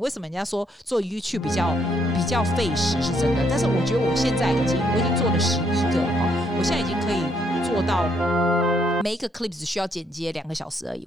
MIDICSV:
0, 0, Header, 1, 10, 480
1, 0, Start_track
1, 0, Key_signature, -4, "minor"
1, 0, Tempo, 431034
1, 1598, Time_signature, 4, 2, 24, 8
1, 2556, Tempo, 418994
1, 7836, Tempo, 428878
1, 10196, End_track
2, 0, Start_track
2, 0, Title_t, "Flute"
2, 0, Program_c, 0, 73
2, 9281, Note_on_c, 0, 84, 44
2, 10196, Note_off_c, 0, 84, 0
2, 10196, End_track
3, 0, Start_track
3, 0, Title_t, "Violin section"
3, 0, Program_c, 1, 48
3, 1606, Note_on_c, 1, 80, 30
3, 1826, Note_off_c, 1, 80, 0
3, 1838, Note_on_c, 1, 77, 28
3, 2079, Note_off_c, 1, 77, 0
3, 2087, Note_on_c, 1, 80, 29
3, 2323, Note_off_c, 1, 80, 0
3, 2327, Note_on_c, 1, 77, 29
3, 2560, Note_off_c, 1, 77, 0
3, 2565, Note_on_c, 1, 80, 28
3, 2786, Note_off_c, 1, 80, 0
3, 2804, Note_on_c, 1, 77, 31
3, 3040, Note_on_c, 1, 80, 33
3, 3042, Note_off_c, 1, 77, 0
3, 3283, Note_off_c, 1, 80, 0
3, 3290, Note_on_c, 1, 77, 32
3, 3523, Note_on_c, 1, 79, 37
3, 3530, Note_off_c, 1, 77, 0
3, 3750, Note_off_c, 1, 79, 0
3, 3777, Note_on_c, 1, 76, 33
3, 4007, Note_on_c, 1, 79, 35
3, 4014, Note_off_c, 1, 76, 0
3, 4249, Note_off_c, 1, 79, 0
3, 4254, Note_on_c, 1, 76, 36
3, 4491, Note_off_c, 1, 76, 0
3, 4494, Note_on_c, 1, 79, 40
3, 4713, Note_off_c, 1, 79, 0
3, 4726, Note_on_c, 1, 76, 40
3, 4965, Note_off_c, 1, 76, 0
3, 4967, Note_on_c, 1, 79, 43
3, 5205, Note_off_c, 1, 79, 0
3, 5209, Note_on_c, 1, 76, 38
3, 5445, Note_off_c, 1, 76, 0
3, 5447, Note_on_c, 1, 80, 41
3, 5666, Note_off_c, 1, 80, 0
3, 5689, Note_on_c, 1, 77, 38
3, 5922, Note_off_c, 1, 77, 0
3, 5946, Note_on_c, 1, 80, 43
3, 6167, Note_on_c, 1, 77, 42
3, 6169, Note_off_c, 1, 80, 0
3, 6399, Note_off_c, 1, 77, 0
3, 6409, Note_on_c, 1, 80, 40
3, 6625, Note_off_c, 1, 80, 0
3, 6655, Note_on_c, 1, 77, 38
3, 6878, Note_on_c, 1, 80, 43
3, 6884, Note_off_c, 1, 77, 0
3, 7115, Note_off_c, 1, 80, 0
3, 7118, Note_on_c, 1, 77, 37
3, 7354, Note_on_c, 1, 80, 39
3, 7356, Note_off_c, 1, 77, 0
3, 7578, Note_off_c, 1, 80, 0
3, 7599, Note_on_c, 1, 77, 36
3, 7839, Note_off_c, 1, 77, 0
3, 7842, Note_on_c, 1, 80, 39
3, 8072, Note_on_c, 1, 77, 37
3, 8076, Note_off_c, 1, 80, 0
3, 8310, Note_off_c, 1, 77, 0
3, 8315, Note_on_c, 1, 80, 32
3, 8533, Note_off_c, 1, 80, 0
3, 8547, Note_on_c, 1, 77, 33
3, 8778, Note_on_c, 1, 80, 30
3, 8787, Note_off_c, 1, 77, 0
3, 9028, Note_off_c, 1, 80, 0
3, 9031, Note_on_c, 1, 77, 27
3, 9276, Note_off_c, 1, 77, 0
3, 10196, End_track
4, 0, Start_track
4, 0, Title_t, "Oboe"
4, 0, Program_c, 2, 68
4, 9034, Note_on_c, 2, 75, 39
4, 9144, Note_off_c, 2, 75, 0
4, 9279, Note_on_c, 2, 77, 50
4, 9753, Note_on_c, 2, 72, 53
4, 9770, Note_off_c, 2, 77, 0
4, 10196, Note_off_c, 2, 72, 0
4, 10196, End_track
5, 0, Start_track
5, 0, Title_t, "Clarinet"
5, 0, Program_c, 3, 71
5, 9285, Note_on_c, 3, 68, 40
5, 10196, Note_off_c, 3, 68, 0
5, 10196, End_track
6, 0, Start_track
6, 0, Title_t, "Violin section"
6, 0, Program_c, 4, 48
6, 1600, Note_on_c, 4, 68, 31
6, 1823, Note_off_c, 4, 68, 0
6, 1837, Note_on_c, 4, 65, 27
6, 2079, Note_off_c, 4, 65, 0
6, 2080, Note_on_c, 4, 68, 29
6, 2318, Note_on_c, 4, 65, 29
6, 2319, Note_off_c, 4, 68, 0
6, 2554, Note_on_c, 4, 68, 31
6, 2556, Note_off_c, 4, 65, 0
6, 2780, Note_off_c, 4, 68, 0
6, 2803, Note_on_c, 4, 65, 31
6, 3042, Note_off_c, 4, 65, 0
6, 3044, Note_on_c, 4, 68, 31
6, 3279, Note_on_c, 4, 65, 33
6, 3285, Note_off_c, 4, 68, 0
6, 3523, Note_on_c, 4, 70, 35
6, 3524, Note_off_c, 4, 65, 0
6, 3749, Note_off_c, 4, 70, 0
6, 3759, Note_on_c, 4, 72, 33
6, 4005, Note_off_c, 4, 72, 0
6, 4005, Note_on_c, 4, 70, 34
6, 4246, Note_on_c, 4, 72, 35
6, 4248, Note_off_c, 4, 70, 0
6, 4488, Note_off_c, 4, 72, 0
6, 4489, Note_on_c, 4, 70, 39
6, 4710, Note_off_c, 4, 70, 0
6, 4721, Note_on_c, 4, 72, 39
6, 4962, Note_off_c, 4, 72, 0
6, 4965, Note_on_c, 4, 70, 42
6, 5198, Note_on_c, 4, 72, 40
6, 5204, Note_off_c, 4, 70, 0
6, 5437, Note_on_c, 4, 68, 45
6, 5439, Note_off_c, 4, 72, 0
6, 5661, Note_off_c, 4, 68, 0
6, 5675, Note_on_c, 4, 65, 40
6, 5915, Note_off_c, 4, 65, 0
6, 5918, Note_on_c, 4, 68, 40
6, 6152, Note_on_c, 4, 65, 41
6, 6155, Note_off_c, 4, 68, 0
6, 6387, Note_on_c, 4, 68, 44
6, 6392, Note_off_c, 4, 65, 0
6, 6613, Note_off_c, 4, 68, 0
6, 6631, Note_on_c, 4, 65, 40
6, 6870, Note_on_c, 4, 68, 40
6, 6872, Note_off_c, 4, 65, 0
6, 7110, Note_on_c, 4, 65, 35
6, 7111, Note_off_c, 4, 68, 0
6, 7346, Note_on_c, 4, 68, 42
6, 7352, Note_off_c, 4, 65, 0
6, 7574, Note_off_c, 4, 68, 0
6, 7581, Note_on_c, 4, 65, 37
6, 7830, Note_off_c, 4, 65, 0
6, 7832, Note_on_c, 4, 68, 31
6, 8071, Note_off_c, 4, 68, 0
6, 8071, Note_on_c, 4, 65, 34
6, 8309, Note_off_c, 4, 65, 0
6, 8314, Note_on_c, 4, 68, 37
6, 8532, Note_off_c, 4, 68, 0
6, 8547, Note_on_c, 4, 65, 31
6, 8787, Note_off_c, 4, 65, 0
6, 8789, Note_on_c, 4, 68, 29
6, 9032, Note_on_c, 4, 65, 26
6, 9033, Note_off_c, 4, 68, 0
6, 9277, Note_off_c, 4, 65, 0
6, 10196, End_track
7, 0, Start_track
7, 0, Title_t, "Harp"
7, 0, Program_c, 5, 46
7, 1476, Note_on_c, 5, 53, 26
7, 1498, Note_on_c, 5, 60, 25
7, 1520, Note_on_c, 5, 65, 26
7, 1549, Note_on_c, 5, 68, 24
7, 3320, Note_on_c, 5, 48, 33
7, 3362, Note_off_c, 5, 60, 0
7, 3375, Note_on_c, 5, 60, 30
7, 3425, Note_on_c, 5, 64, 32
7, 3479, Note_on_c, 5, 70, 29
7, 3494, Note_off_c, 5, 65, 0
7, 3520, Note_off_c, 5, 68, 0
7, 3545, Note_off_c, 5, 53, 0
7, 5233, Note_on_c, 5, 53, 43
7, 5271, Note_off_c, 5, 60, 0
7, 5285, Note_on_c, 5, 60, 33
7, 5336, Note_on_c, 5, 65, 37
7, 5358, Note_off_c, 5, 48, 0
7, 5387, Note_on_c, 5, 68, 32
7, 5411, Note_off_c, 5, 64, 0
7, 5438, Note_off_c, 5, 70, 0
7, 9057, Note_off_c, 5, 53, 0
7, 9071, Note_on_c, 5, 53, 31
7, 9105, Note_off_c, 5, 60, 0
7, 9118, Note_on_c, 5, 60, 30
7, 9156, Note_off_c, 5, 65, 0
7, 9169, Note_on_c, 5, 65, 30
7, 9210, Note_off_c, 5, 68, 0
7, 9223, Note_on_c, 5, 68, 30
7, 10196, Note_off_c, 5, 53, 0
7, 10196, Note_off_c, 5, 60, 0
7, 10196, Note_off_c, 5, 65, 0
7, 10196, Note_off_c, 5, 68, 0
7, 10196, End_track
8, 0, Start_track
8, 0, Title_t, "Viola section"
8, 0, Program_c, 6, 48
8, 1600, Note_on_c, 6, 56, 28
8, 1823, Note_off_c, 6, 56, 0
8, 1836, Note_on_c, 6, 60, 31
8, 2078, Note_off_c, 6, 60, 0
8, 2078, Note_on_c, 6, 56, 28
8, 2318, Note_off_c, 6, 56, 0
8, 2320, Note_on_c, 6, 60, 26
8, 2557, Note_off_c, 6, 60, 0
8, 2559, Note_on_c, 6, 56, 32
8, 2783, Note_off_c, 6, 56, 0
8, 2800, Note_on_c, 6, 60, 31
8, 3039, Note_on_c, 6, 56, 34
8, 3041, Note_off_c, 6, 60, 0
8, 3282, Note_off_c, 6, 56, 0
8, 3288, Note_on_c, 6, 60, 31
8, 3525, Note_on_c, 6, 58, 39
8, 3529, Note_off_c, 6, 60, 0
8, 3751, Note_off_c, 6, 58, 0
8, 3767, Note_on_c, 6, 60, 36
8, 4002, Note_on_c, 6, 58, 32
8, 4009, Note_off_c, 6, 60, 0
8, 4244, Note_on_c, 6, 60, 33
8, 4246, Note_off_c, 6, 58, 0
8, 4486, Note_off_c, 6, 60, 0
8, 4488, Note_on_c, 6, 58, 40
8, 4710, Note_off_c, 6, 58, 0
8, 4723, Note_on_c, 6, 60, 37
8, 4962, Note_on_c, 6, 58, 40
8, 4963, Note_off_c, 6, 60, 0
8, 5200, Note_on_c, 6, 60, 43
8, 5202, Note_off_c, 6, 58, 0
8, 5440, Note_off_c, 6, 60, 0
8, 5446, Note_on_c, 6, 56, 46
8, 5666, Note_off_c, 6, 56, 0
8, 5681, Note_on_c, 6, 60, 40
8, 5917, Note_on_c, 6, 56, 43
8, 5918, Note_off_c, 6, 60, 0
8, 6154, Note_off_c, 6, 56, 0
8, 6155, Note_on_c, 6, 60, 37
8, 6393, Note_off_c, 6, 60, 0
8, 6394, Note_on_c, 6, 56, 45
8, 6616, Note_off_c, 6, 56, 0
8, 6631, Note_on_c, 6, 60, 44
8, 6868, Note_on_c, 6, 56, 41
8, 6872, Note_off_c, 6, 60, 0
8, 7110, Note_off_c, 6, 56, 0
8, 7113, Note_on_c, 6, 60, 41
8, 7349, Note_on_c, 6, 56, 40
8, 7354, Note_off_c, 6, 60, 0
8, 7576, Note_off_c, 6, 56, 0
8, 7594, Note_on_c, 6, 60, 40
8, 7836, Note_off_c, 6, 60, 0
8, 7837, Note_on_c, 6, 56, 35
8, 8074, Note_off_c, 6, 56, 0
8, 8075, Note_on_c, 6, 60, 33
8, 8311, Note_off_c, 6, 60, 0
8, 8315, Note_on_c, 6, 56, 33
8, 8533, Note_off_c, 6, 56, 0
8, 8548, Note_on_c, 6, 60, 32
8, 8784, Note_on_c, 6, 56, 31
8, 8787, Note_off_c, 6, 60, 0
8, 9031, Note_off_c, 6, 56, 0
8, 9035, Note_on_c, 6, 60, 31
8, 9278, Note_off_c, 6, 60, 0
8, 10196, End_track
9, 0, Start_track
9, 0, Title_t, "Bassoon"
9, 0, Program_c, 7, 70
9, 9278, Note_on_c, 7, 53, 47
9, 10196, Note_off_c, 7, 53, 0
9, 10196, End_track
10, 0, Start_track
10, 0, Title_t, "Cello section"
10, 0, Program_c, 8, 48
10, 1600, Note_on_c, 8, 41, 33
10, 2024, Note_off_c, 8, 41, 0
10, 2085, Note_on_c, 8, 41, 33
10, 2503, Note_off_c, 8, 41, 0
10, 2552, Note_on_c, 8, 41, 34
10, 2980, Note_off_c, 8, 41, 0
10, 3040, Note_on_c, 8, 41, 39
10, 3468, Note_off_c, 8, 41, 0
10, 3528, Note_on_c, 8, 36, 42
10, 3953, Note_off_c, 8, 36, 0
10, 4011, Note_on_c, 8, 36, 45
10, 4434, Note_off_c, 8, 36, 0
10, 4488, Note_on_c, 8, 36, 46
10, 4908, Note_off_c, 8, 36, 0
10, 4963, Note_on_c, 8, 36, 53
10, 5385, Note_off_c, 8, 36, 0
10, 5445, Note_on_c, 8, 41, 52
10, 5864, Note_off_c, 8, 41, 0
10, 5921, Note_on_c, 8, 41, 49
10, 6338, Note_off_c, 8, 41, 0
10, 6391, Note_on_c, 8, 41, 49
10, 6815, Note_off_c, 8, 41, 0
10, 6876, Note_on_c, 8, 41, 49
10, 7298, Note_off_c, 8, 41, 0
10, 7351, Note_on_c, 8, 41, 50
10, 7778, Note_off_c, 8, 41, 0
10, 7833, Note_on_c, 8, 41, 41
10, 8253, Note_off_c, 8, 41, 0
10, 8305, Note_on_c, 8, 41, 42
10, 8727, Note_off_c, 8, 41, 0
10, 8784, Note_on_c, 8, 41, 37
10, 9218, Note_off_c, 8, 41, 0
10, 10196, End_track
0, 0, End_of_file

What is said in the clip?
为什么人家说做 YouTube 比较 比较费时？是真的。但是我觉得我现在已经我已经做了十一个了哈，我现在已经可以做到。每一个 clip 只需要剪接两个小时而已。